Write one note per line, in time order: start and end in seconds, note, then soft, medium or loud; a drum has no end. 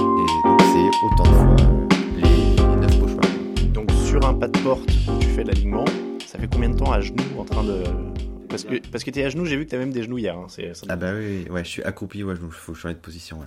0.00 0.23 A#3 loud
0.00 0.23 C#4 medium
0.00 0.24 F4 medium
0.00 0.24 G4 loud
0.00 0.24 C6 medium
0.28 1.22 A#5 medium
0.28 closed hi-hat medium
0.44 0.88 A#3 loud
0.44 0.88 C#4 medium
0.44 0.89 F4 medium
0.44 0.89 G4 loud
0.59 cross-stick medium
0.59 snare loud
0.59 closed hi-hat medium
0.93 closed hi-hat medium
1.11 1.22 E1 medium
1.24 1.66 F1 loud
1.24 2.17 G#3 medium
1.24 2.17 C4 medium
1.24 2.17 F4 medium
1.24 2.18 G4 loud
1.24 kick loud
1.24 closed hi-hat medium
1.58 kick loud
1.58 closed hi-hat medium
1.91 cross-stick medium
1.91 snare loud
1.91 closed hi-hat medium
2.10 muted upright bass stroke medium
2.22 2.51 G1 medium
2.22 2.54 G#3 medium
2.22 2.54 C4 medium
2.22 2.54 F4 medium
2.22 2.55 G4 loud
2.22 kick medium
2.22 open hi-hat medium
2.57 2.84 G1 medium
2.57 3.64 G#3 medium
2.57 3.65 C4 medium
2.57 3.65 F4 medium
2.57 3.65 G4 loud
2.57 kick medium
2.57 closed hi-hat loud
2.89 kick loud
2.89 closed hi-hat medium
3.23 cross-stick medium
3.23 snare loud
3.23 closed hi-hat medium
3.56 3.71 F1 medium
3.56 closed hi-hat medium
3.87 4.30 G1 loud
3.87 4.95 A#3 medium
3.87 4.96 C#4 medium
3.87 4.96 F4 medium
3.87 4.96 G4 loud
3.87 kick loud
3.87 closed hi-hat loud
4.22 closed hi-hat medium
4.54 cross-stick medium
4.54 snare loud
4.54 closed hi-hat medium
4.74 muted upright bass stroke soft
4.88 5.14 G1 loud
4.88 kick medium
4.88 open hi-hat medium
5.07 5.51 A#3 loud
5.07 5.51 C#4 medium
5.07 5.51 F4 medium
5.07 5.51 G4 loud
5.21 kick medium
5.21 closed hi-hat medium
5.52 kick loud
5.52 closed hi-hat medium
5.71 6.16 A#3 medium
5.71 6.16 C#4 medium
5.71 6.16 F4 medium
5.71 6.17 G4 loud
5.86 cross-stick medium
5.86 snare loud
5.86 closed hi-hat medium
6.20 closed hi-hat medium
6.39 6.50 E1 medium
6.52 6.94 F1 loud
6.52 7.44 G#3 medium
6.52 7.45 C4 medium
6.52 7.45 F4 medium
6.52 7.45 G4 loud
6.52 kick loud
6.52 closed hi-hat medium
6.86 kick medium
6.86 closed hi-hat medium
7.18 cross-stick medium
7.18 snare loud
7.18 closed hi-hat medium
7.38 muted upright bass stroke soft
7.50 7.78 G1 medium
7.50 7.81 G#3 medium
7.50 7.82 C4 medium
7.50 7.82 F4 medium
7.50 7.82 G4 loud
7.50 kick medium
7.50 open hi-hat medium
7.85 8.11 G1 medium
7.85 8.92 G#3 medium
7.85 8.92 C4 medium
7.85 8.92 F4 medium
7.85 8.93 G4 loud
7.85 kick medium
7.85 closed hi-hat medium
8.16 kick loud
8.16 closed hi-hat medium
8.50 cross-stick medium
8.50 snare loud
8.50 closed hi-hat medium
8.84 8.99 F1 medium
8.84 closed hi-hat medium
9.15 9.58 G1 loud
9.15 10.23 A#3 medium
9.15 10.23 C#4 medium
9.15 10.23 F4 medium
9.15 10.24 G4 loud
9.15 kick loud
9.15 closed hi-hat medium
9.37 closed hi-hat medium
9.49 kick medium
9.49 closed hi-hat medium
9.82 cross-stick medium
9.82 snare loud
9.82 closed hi-hat medium
10.02 muted upright bass stroke soft
10.16 10.42 G1 medium
10.16 kick medium
10.16 closed hi-hat medium
10.34 10.49 A#3 medium
10.34 10.49 C#4 medium
10.34 10.49 F4 medium
10.34 10.49 G4 medium
10.34 closed hi-hat medium